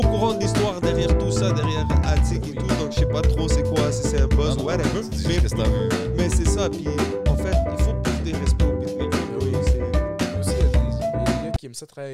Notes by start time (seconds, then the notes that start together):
0.02 A1 G3 A3 D4 E4 G4 A4 E5, kick, closed hi-hat
0.28 muted clean electric guitar stroke, closed hi-hat, muted conga
0.42 A1 G3 D4 E4 A4
0.56 muted clean electric guitar stroke, snare, clap, closed hi-hat, high conga
0.69 muted clean electric guitar stroke
0.82 B1 G3 A3 D4 E4 G4 B4, closed hi-hat, muted conga
0.96 muted clean electric guitar stroke, low conga
1.09 G3 D4 E4 B4, kick, high tom, muted conga
1.22 A1, muted clean electric guitar stroke
1.36 A2 E6, muted clean electric guitar stroke, mid tom
1.49 G3 D4 E4 B4 D6, mid tom
1.63 B5, muted clean electric guitar stroke, mid tom, high conga
1.76 D2 A5, muted clean electric guitar stroke
1.89 C#2 G3 D4 E4 B4, floor tom, high conga
2.02 C2 G5, muted clean electric guitar stroke, floor tom
2.16 B1 A3 D4 F#4 B4, kick, closed hi-hat
2.30 muted clean electric guitar stroke
2.42 D3 A3 C#4, muted clean electric guitar stroke, closed hi-hat, muted conga
2.56 B1 A3 D4 F#4 B4
2.70 A3 D4 F#4 B4 D5, snare, clap, closed hi-hat, high conga
2.84 muted clean electric guitar stroke
2.97 A1 B4, muted clean electric guitar stroke, kick, closed hi-hat, muted conga, low conga
3.10 A3 D4 F#4 B4
3.23 B1 A4, muted clean electric guitar stroke, kick, closed hi-hat, muted conga
3.37 A3 D4 F#4 B4
3.50 F#1 A3 D4 F#4 B4, kick, closed hi-hat
3.64 muted clean electric guitar stroke, closed hi-hat
3.77 A1, muted clean electric guitar stroke, snare, clap, closed hi-hat, high conga
3.91 muted clean electric guitar stroke
4.04 C2 A3 D4 F#4 A4 B4, closed hi-hat, high conga
4.17 muted clean electric guitar stroke, kick
4.31 B1 D3 A3 C#4 D4 F#4 B4, kick, closed hi-hat
4.44 muted clean electric guitar stroke
4.57 F#4, muted clean electric guitar stroke, closed hi-hat, muted conga
4.71 B1 A3 D4 F#4 B4
4.84 A3 D4 F#4 B4, snare, clap, closed hi-hat, high conga
4.98 muted clean electric guitar stroke
5.11 D2, muted clean electric guitar stroke, closed hi-hat, muted conga
5.25 A3 D4 F#4 B4, closed hi-hat, low conga
5.38 muted clean electric guitar stroke, kick, closed hi-hat, muted conga
5.52 B1 A3 D4 F#4 B4
5.65 B2 A3 D4 F#4 B4, kick, closed hi-hat
5.79 A4, muted clean electric guitar stroke
5.91 muted clean electric guitar stroke, snare, clap, closed hi-hat, high conga
6.05 B1, muted clean electric guitar stroke
6.18 F#2 A3 D4 F#4 B4, closed hi-hat, high conga
6.32 F2, muted clean electric guitar stroke, kick
6.45 E2 F#3 G3 D4 F#4 G4 B4, kick, closed hi-hat
6.59 muted clean electric guitar stroke
6.71 E4, muted clean electric guitar stroke, closed hi-hat, muted conga
6.86 E2 G3 D4 F#4 A4 B4
6.99 G3 D4 F#4 G4 B4, snare, clap, closed hi-hat, high conga
7.12 B4, muted clean electric guitar stroke
7.26 D2 D5, muted clean electric guitar stroke, kick, closed hi-hat, muted conga, low conga
7.39 G3 D4 F#4 B4
7.52 E2 E5, muted clean electric guitar stroke, kick, closed hi-hat, muted conga
7.66 G3 D4 F#4 B4 D5
7.79 B1 G3 D4 F#4 B4, kick, closed hi-hat
7.93 muted clean electric guitar stroke
8.05 D2, muted clean electric guitar stroke, snare, clap, closed hi-hat, high conga
8.20 muted clean electric guitar stroke
8.32 F2 G3 D4 F#4 B4, closed hi-hat, high conga
8.46 muted clean electric guitar stroke, kick
8.60 E2 G3 D4 F#4 B4, kick, closed hi-hat
8.73 muted clean electric guitar stroke
8.85 muted clean electric guitar stroke, closed hi-hat, muted conga
9.00 E2 G3 D4 F#4 A4 B4
9.13 G3 D4 F#4 G4 B4, snare, clap, closed hi-hat, high conga
9.26 muted clean electric guitar stroke
9.40 F#2, muted clean electric guitar stroke, closed hi-hat, muted conga
9.53 G3 D4 F#4 B4, closed hi-hat, low conga
9.67 muted clean electric guitar stroke, kick, closed hi-hat, muted conga
9.80 E2 G3 D4 F#4 B4
9.94 E3 G3 D4 F#4 B4 D5, kick, closed hi-hat
10.07 muted clean electric guitar stroke
10.20 muted clean electric guitar stroke, snare, clap, closed hi-hat, high conga
10.34 F#2, muted clean electric guitar stroke
10.47 C#2 G3 D4 F#4 B4, open hi-hat, high conga
10.60 C2, muted clean electric guitar stroke, kick
10.73 B1 D3 A3 C#4 D4 F#4 B4 D5, kick, closed hi-hat
10.87 muted clean electric guitar stroke
11.00 E5, muted clean electric guitar stroke, closed hi-hat, muted conga
11.13 B1 A3 D4 F#4 B4
11.27 A3 D4 F#4 B4, snare, clap, closed hi-hat, high conga
11.41 muted clean electric guitar stroke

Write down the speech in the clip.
au courant de l'histoire derrière tout ça, derrière Attic Ben et oui. tout, donc je sais pas trop c'est quoi, si c'est un buzz Non, ou non, whatever. dis mais juste ce que t'as vu, man. mais c'est ça, puis en fait, il faut porter respect au beatmaker, Ben bro. oui. C'est Puis aussi, il y, a des- il y a des gars qui aiment ça travailler